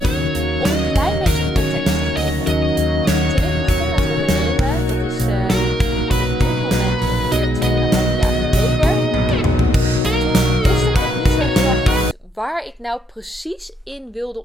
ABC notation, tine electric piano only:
X:1
M:4/4
L:1/8
Q:1/4=99
K:B
V:1 name="Tine electric piano"
[CDFA]4 z [CDFA]3 | [CDFA]4 z [CDFA]2 [A,DFA]- | [A,DFA]3 z2 [B,,DFa]3 | [B,DFG]4 z [A,B,DFG]3 |
[DFAd]4 z [DFAd]2 [DFGBd] |]
V:2 name="Tine electric piano" clef=bass
D,3 z4 z | D,3 z4 B,,- | B,,2 z6 | B,,3 z4 z |
B,,3 z4 B,, |]